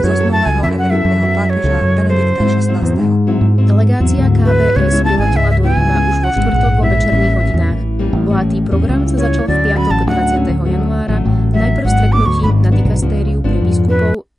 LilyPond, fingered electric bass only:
\new Staff \with { instrumentName = "Fingered electric bass" } { \clef bass \time 4/4 \key fis \minor \tempo 4 = 102 fis,8. cis,16 fis,8. fis,4 cis,16 fis,4 | gis,8. e,16 gis,8. gis,4 e,16 d,4 | cis,8. gis,,16 cis,8. cis,4 gis,,16 ais,,4 | a,,8. e,16 a,,8. a,,4 e,16 cis,4 |
d,8. a,,16 d,8. d,4 a,,16 a,,4 | gis,,8. d,16 gis,,8. b,,16 cis,8. gis,,16 eis,4 | }